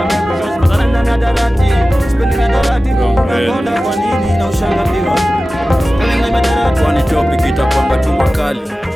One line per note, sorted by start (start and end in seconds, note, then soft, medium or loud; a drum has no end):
0.00 3.16 C2 medium
0.00 3.15 G2 medium
0.00 0.34 G#5 medium
0.06 0.41 G#4 medium
0.15 tabla te medium
0.30 0.47 E5 medium
0.30 tabla na medium
0.39 0.69 E4 medium
0.47 0.59 F5 medium
0.47 tabla te medium
0.58 0.66 E5 medium
0.63 1.12 C#5 medium
0.63 tabla na loud
0.63 tabla ge medium
0.69 1.15 C#4 medium
0.79 tabla te medium
0.94 tabla te medium
1.11 tabla te medium
1.27 tabla na medium
1.43 tabla te medium
1.59 1.77 G5 loud
1.59 tabla na medium
1.59 tabla ge medium
1.67 1.83 G4 medium
1.75 1.90 F5 loud
1.75 tabla ge soft
1.81 1.98 F4 medium
1.91 2.05 C#5 medium
1.91 tabla na medium
1.97 2.13 C#4 medium
2.07 tabla ke medium
2.14 tabla te medium
2.22 2.41 G5 loud
2.22 tabla te medium
2.29 2.62 G4 medium
2.38 2.54 F5 loud
2.38 tabla te medium
2.54 2.69 C#5 medium
2.54 tabla na medium
2.61 2.77 C#4 medium
2.70 tabla te medium
2.86 3.05 G5 loud
2.86 tabla te medium
2.94 3.23 G4 medium
2.94 tabla te medium
3.02 3.17 F5 loud
3.02 tabla ke medium
3.10 tabla te medium
3.17 8.19 C2 medium
3.17 8.19 G2 medium
3.17 3.62 C#5 medium
3.17 tabla na loud
3.17 tabla ge loud
3.26 3.75 C#4 medium
3.33 tabla te medium
3.49 tabla te medium
3.65 3.83 F5 loud
3.65 tabla te medium
3.74 3.89 F4 medium
3.80 3.99 G5 loud
3.80 tabla na medium
3.87 4.06 G4 medium
3.96 4.14 G#5 loud
3.96 tabla te medium
4.05 4.21 G#4 medium
4.12 4.31 G5 loud
4.12 tabla na medium
4.12 tabla ge medium
4.19 4.51 G4 medium
4.28 4.44 F5 loud
4.28 tabla ge medium
4.44 tabla na medium
4.59 4.66 G5 loud
4.59 tabla te medium
4.65 4.74 F4 medium
4.65 4.95 F5 loud
4.72 4.80 E4 medium
4.72 tabla te medium
4.78 5.13 F4 medium
4.91 5.09 G5 loud
4.91 tabla te medium
5.07 5.42 G#5 loud
5.07 tabla te medium
5.13 5.47 G#4 medium
5.13 tabla te medium
5.23 tabla ke medium
5.29 tabla te medium
5.38 5.58 E5 loud
5.38 tabla te medium
5.46 5.79 E4 medium
5.46 tabla te medium
5.54 5.73 F5 loud
5.54 tabla ke medium
5.63 tabla te medium
5.70 6.20 C#5 medium
5.70 tabla na loud
5.70 tabla ge loud
5.77 6.25 C#4 medium
5.86 tabla te medium
6.02 tabla te medium
6.17 6.51 F5 loud
6.17 tabla te medium
6.23 6.74 F4 medium
6.33 tabla na medium
6.49 6.68 G#5 medium
6.49 tabla ke medium
6.58 tabla te medium
6.65 6.84 E5 loud
6.65 tabla na medium
6.65 tabla ge medium
6.72 7.03 E4 medium
6.80 6.97 F5 loud
6.80 tabla ge medium
6.96 tabla na medium
7.11 7.48 F5 loud
7.11 tabla ke medium
7.18 7.52 F4 medium
7.18 tabla te medium
7.27 tabla te medium
7.43 tabla te medium
7.47 7.68 G4 medium
7.47 7.64 G5 loud
7.59 7.95 G#5 loud
7.59 tabla na medium
7.66 7.98 G#4 medium
7.74 tabla te medium
7.90 8.10 E5 loud
7.90 tabla na medium
7.96 8.14 E4 medium
8.04 tabla te medium
8.09 8.29 F4 medium
8.09 8.26 F5 loud
8.20 8.32 C2 medium
8.20 8.32 G2 medium
8.20 tabla na loud
8.20 tabla ge loud
8.25 8.32 C#4 medium
8.25 8.32 C#5 medium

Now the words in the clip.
amekusho usipende na madarati usipende madarati unakonda kwa nini na ushanga mbio na madarati kwani topic itakuanga tu makali?